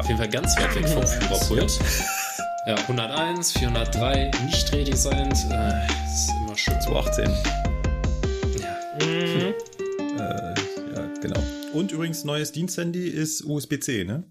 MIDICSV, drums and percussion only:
0, 0, Header, 1, 2, 480
1, 0, Start_track
1, 0, Tempo, 389610
1, 542, Time_signature, 4, 2, 24, 8
1, 16303, End_track
2, 0, Start_track
2, 0, Title_t, "Drums"
2, 61, Note_on_c, 9, 42, 87
2, 185, Note_off_c, 9, 42, 0
2, 301, Note_on_c, 9, 42, 77
2, 381, Note_off_c, 9, 42, 0
2, 381, Note_on_c, 9, 42, 73
2, 462, Note_off_c, 9, 42, 0
2, 462, Note_on_c, 9, 42, 65
2, 542, Note_off_c, 9, 42, 0
2, 542, Note_on_c, 9, 36, 120
2, 542, Note_on_c, 9, 42, 59
2, 621, Note_off_c, 9, 42, 0
2, 621, Note_on_c, 9, 42, 52
2, 665, Note_off_c, 9, 36, 0
2, 701, Note_off_c, 9, 42, 0
2, 701, Note_on_c, 9, 42, 47
2, 781, Note_off_c, 9, 42, 0
2, 781, Note_on_c, 9, 42, 82
2, 904, Note_off_c, 9, 42, 0
2, 1021, Note_on_c, 9, 42, 81
2, 1145, Note_off_c, 9, 42, 0
2, 1260, Note_on_c, 9, 36, 93
2, 1261, Note_on_c, 9, 42, 74
2, 1384, Note_off_c, 9, 36, 0
2, 1384, Note_off_c, 9, 42, 0
2, 1501, Note_on_c, 9, 38, 124
2, 1502, Note_on_c, 9, 42, 77
2, 1507, Note_on_c, 9, 39, 99
2, 1624, Note_off_c, 9, 38, 0
2, 1625, Note_off_c, 9, 42, 0
2, 1630, Note_off_c, 9, 39, 0
2, 1742, Note_on_c, 9, 36, 91
2, 1742, Note_on_c, 9, 42, 73
2, 1865, Note_off_c, 9, 36, 0
2, 1865, Note_off_c, 9, 42, 0
2, 1982, Note_on_c, 9, 36, 96
2, 1982, Note_on_c, 9, 42, 87
2, 2105, Note_off_c, 9, 36, 0
2, 2105, Note_off_c, 9, 42, 0
2, 2222, Note_on_c, 9, 46, 83
2, 2223, Note_on_c, 9, 36, 106
2, 2345, Note_off_c, 9, 46, 0
2, 2346, Note_off_c, 9, 36, 0
2, 2462, Note_on_c, 9, 42, 80
2, 2585, Note_off_c, 9, 42, 0
2, 2702, Note_on_c, 9, 42, 50
2, 2825, Note_off_c, 9, 42, 0
2, 2829, Note_on_c, 9, 42, 82
2, 2942, Note_off_c, 9, 42, 0
2, 2942, Note_on_c, 9, 42, 77
2, 3065, Note_off_c, 9, 42, 0
2, 3182, Note_on_c, 9, 42, 76
2, 3305, Note_off_c, 9, 42, 0
2, 3421, Note_on_c, 9, 38, 121
2, 3422, Note_on_c, 9, 42, 78
2, 3427, Note_on_c, 9, 39, 98
2, 3544, Note_off_c, 9, 38, 0
2, 3545, Note_off_c, 9, 42, 0
2, 3550, Note_off_c, 9, 39, 0
2, 3662, Note_on_c, 9, 42, 74
2, 3786, Note_off_c, 9, 42, 0
2, 3903, Note_on_c, 9, 42, 90
2, 4026, Note_off_c, 9, 42, 0
2, 4143, Note_on_c, 9, 42, 78
2, 4222, Note_off_c, 9, 42, 0
2, 4222, Note_on_c, 9, 42, 74
2, 4302, Note_off_c, 9, 42, 0
2, 4302, Note_on_c, 9, 42, 66
2, 4382, Note_off_c, 9, 42, 0
2, 4382, Note_on_c, 9, 36, 123
2, 4382, Note_on_c, 9, 42, 59
2, 4462, Note_off_c, 9, 42, 0
2, 4462, Note_on_c, 9, 42, 53
2, 4505, Note_off_c, 9, 36, 0
2, 4542, Note_off_c, 9, 42, 0
2, 4542, Note_on_c, 9, 42, 48
2, 4622, Note_off_c, 9, 42, 0
2, 4622, Note_on_c, 9, 42, 50
2, 4746, Note_off_c, 9, 42, 0
2, 4749, Note_on_c, 9, 42, 83
2, 4862, Note_off_c, 9, 42, 0
2, 4862, Note_on_c, 9, 42, 81
2, 4985, Note_off_c, 9, 42, 0
2, 5101, Note_on_c, 9, 36, 100
2, 5102, Note_on_c, 9, 42, 74
2, 5224, Note_off_c, 9, 36, 0
2, 5225, Note_off_c, 9, 42, 0
2, 5341, Note_on_c, 9, 38, 119
2, 5342, Note_on_c, 9, 42, 76
2, 5347, Note_on_c, 9, 39, 100
2, 5464, Note_off_c, 9, 38, 0
2, 5465, Note_off_c, 9, 42, 0
2, 5470, Note_off_c, 9, 39, 0
2, 5582, Note_on_c, 9, 36, 92
2, 5582, Note_on_c, 9, 42, 71
2, 5705, Note_off_c, 9, 42, 0
2, 5706, Note_off_c, 9, 36, 0
2, 5822, Note_on_c, 9, 36, 96
2, 5822, Note_on_c, 9, 42, 90
2, 5945, Note_off_c, 9, 36, 0
2, 5946, Note_off_c, 9, 42, 0
2, 6062, Note_on_c, 9, 42, 76
2, 6062, Note_on_c, 9, 46, 84
2, 6063, Note_on_c, 9, 36, 102
2, 6143, Note_off_c, 9, 42, 0
2, 6143, Note_on_c, 9, 42, 73
2, 6185, Note_off_c, 9, 46, 0
2, 6186, Note_off_c, 9, 36, 0
2, 6223, Note_off_c, 9, 42, 0
2, 6223, Note_on_c, 9, 42, 68
2, 6303, Note_off_c, 9, 42, 0
2, 6303, Note_on_c, 9, 36, 120
2, 6303, Note_on_c, 9, 42, 58
2, 6383, Note_off_c, 9, 42, 0
2, 6383, Note_on_c, 9, 42, 55
2, 6426, Note_off_c, 9, 36, 0
2, 6462, Note_off_c, 9, 42, 0
2, 6462, Note_on_c, 9, 42, 48
2, 6542, Note_on_c, 9, 36, 111
2, 6543, Note_off_c, 9, 42, 0
2, 6543, Note_on_c, 9, 42, 49
2, 6665, Note_off_c, 9, 36, 0
2, 6666, Note_off_c, 9, 42, 0
2, 6670, Note_on_c, 9, 42, 79
2, 6782, Note_off_c, 9, 42, 0
2, 6782, Note_on_c, 9, 42, 79
2, 6905, Note_off_c, 9, 42, 0
2, 7023, Note_on_c, 9, 42, 78
2, 7146, Note_off_c, 9, 42, 0
2, 7263, Note_on_c, 9, 38, 123
2, 7263, Note_on_c, 9, 42, 77
2, 7268, Note_on_c, 9, 39, 102
2, 7386, Note_off_c, 9, 38, 0
2, 7386, Note_off_c, 9, 42, 0
2, 7391, Note_off_c, 9, 39, 0
2, 7502, Note_on_c, 9, 42, 76
2, 7626, Note_off_c, 9, 42, 0
2, 7743, Note_on_c, 9, 42, 88
2, 7866, Note_off_c, 9, 42, 0
2, 7983, Note_on_c, 9, 42, 80
2, 8063, Note_off_c, 9, 42, 0
2, 8063, Note_on_c, 9, 42, 73
2, 8144, Note_off_c, 9, 42, 0
2, 8144, Note_on_c, 9, 42, 67
2, 8223, Note_off_c, 9, 42, 0
2, 8223, Note_on_c, 9, 36, 123
2, 8223, Note_on_c, 9, 42, 59
2, 8303, Note_off_c, 9, 42, 0
2, 8303, Note_on_c, 9, 42, 52
2, 8346, Note_off_c, 9, 36, 0
2, 8383, Note_off_c, 9, 42, 0
2, 8383, Note_on_c, 9, 42, 46
2, 8463, Note_off_c, 9, 42, 0
2, 8463, Note_on_c, 9, 42, 82
2, 8586, Note_off_c, 9, 42, 0
2, 8703, Note_on_c, 9, 42, 76
2, 8826, Note_off_c, 9, 42, 0
2, 8942, Note_on_c, 9, 36, 97
2, 8944, Note_on_c, 9, 42, 75
2, 9065, Note_off_c, 9, 36, 0
2, 9067, Note_off_c, 9, 42, 0
2, 9183, Note_on_c, 9, 38, 126
2, 9183, Note_on_c, 9, 42, 77
2, 9188, Note_on_c, 9, 39, 96
2, 9306, Note_off_c, 9, 38, 0
2, 9306, Note_off_c, 9, 42, 0
2, 9311, Note_off_c, 9, 39, 0
2, 9423, Note_on_c, 9, 36, 91
2, 9424, Note_on_c, 9, 42, 73
2, 9547, Note_off_c, 9, 36, 0
2, 9547, Note_off_c, 9, 42, 0
2, 9663, Note_on_c, 9, 36, 94
2, 9664, Note_on_c, 9, 42, 89
2, 9787, Note_off_c, 9, 36, 0
2, 9787, Note_off_c, 9, 42, 0
2, 9904, Note_on_c, 9, 36, 102
2, 9904, Note_on_c, 9, 46, 84
2, 10027, Note_off_c, 9, 46, 0
2, 10028, Note_off_c, 9, 36, 0
2, 10144, Note_on_c, 9, 36, 111
2, 10144, Note_on_c, 9, 42, 77
2, 10144, Note_on_c, 9, 49, 90
2, 10267, Note_off_c, 9, 36, 0
2, 10267, Note_off_c, 9, 42, 0
2, 10267, Note_off_c, 9, 49, 0
2, 10383, Note_on_c, 9, 36, 108
2, 10384, Note_on_c, 9, 42, 47
2, 10506, Note_off_c, 9, 36, 0
2, 10507, Note_off_c, 9, 42, 0
2, 10510, Note_on_c, 9, 42, 75
2, 10623, Note_off_c, 9, 42, 0
2, 10623, Note_on_c, 9, 42, 75
2, 10746, Note_off_c, 9, 42, 0
2, 10864, Note_on_c, 9, 42, 75
2, 10987, Note_off_c, 9, 42, 0
2, 11103, Note_on_c, 9, 38, 119
2, 11103, Note_on_c, 9, 42, 74
2, 11108, Note_on_c, 9, 39, 93
2, 11226, Note_off_c, 9, 38, 0
2, 11226, Note_off_c, 9, 42, 0
2, 11231, Note_off_c, 9, 39, 0
2, 11343, Note_on_c, 9, 42, 69
2, 11466, Note_off_c, 9, 42, 0
2, 11583, Note_on_c, 9, 42, 84
2, 11706, Note_off_c, 9, 42, 0
2, 11823, Note_on_c, 9, 42, 74
2, 11904, Note_off_c, 9, 42, 0
2, 11904, Note_on_c, 9, 42, 69
2, 11983, Note_off_c, 9, 42, 0
2, 11983, Note_on_c, 9, 42, 64
2, 12064, Note_off_c, 9, 42, 0
2, 12064, Note_on_c, 9, 42, 57
2, 12143, Note_off_c, 9, 42, 0
2, 12143, Note_on_c, 9, 42, 49
2, 12225, Note_off_c, 9, 42, 0
2, 12225, Note_on_c, 9, 42, 46
2, 12305, Note_off_c, 9, 42, 0
2, 12305, Note_on_c, 9, 42, 47
2, 12428, Note_off_c, 9, 42, 0
2, 12432, Note_on_c, 9, 42, 75
2, 12545, Note_off_c, 9, 42, 0
2, 12545, Note_on_c, 9, 42, 75
2, 12668, Note_off_c, 9, 42, 0
2, 12784, Note_on_c, 9, 42, 71
2, 12908, Note_off_c, 9, 42, 0
2, 13023, Note_on_c, 9, 38, 119
2, 13024, Note_on_c, 9, 42, 73
2, 13029, Note_on_c, 9, 39, 95
2, 13147, Note_off_c, 9, 38, 0
2, 13147, Note_off_c, 9, 42, 0
2, 13152, Note_off_c, 9, 39, 0
2, 13264, Note_on_c, 9, 42, 70
2, 13388, Note_off_c, 9, 42, 0
2, 13504, Note_on_c, 9, 42, 84
2, 13627, Note_off_c, 9, 42, 0
2, 13744, Note_on_c, 9, 42, 74
2, 13824, Note_off_c, 9, 42, 0
2, 13824, Note_on_c, 9, 42, 66
2, 13904, Note_off_c, 9, 42, 0
2, 13904, Note_on_c, 9, 42, 62
2, 13984, Note_off_c, 9, 42, 0
2, 13984, Note_on_c, 9, 36, 102
2, 13984, Note_on_c, 9, 42, 56
2, 13984, Note_on_c, 9, 49, 85
2, 14064, Note_off_c, 9, 42, 0
2, 14064, Note_on_c, 9, 42, 49
2, 14107, Note_off_c, 9, 36, 0
2, 14107, Note_off_c, 9, 49, 0
2, 14144, Note_off_c, 9, 42, 0
2, 14144, Note_on_c, 9, 42, 43
2, 14267, Note_off_c, 9, 42, 0
2, 16303, End_track
0, 0, End_of_file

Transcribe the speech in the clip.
Auf jeden Fall ganz weit weg vom 101, Führerpult. Ja, 101, 403, nicht redesigned, äh, ist immer schön. 218. Ja. Mhm. Äh, ja, genau. Und übrigens neues Diensthandy ist USB-C, ne?